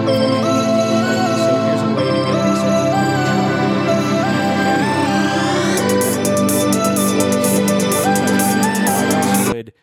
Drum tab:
HH |----------------|----------------|----------------|xxoxxxoxxxoxxxox|

HH |xxoxxxoxxxoxxxox|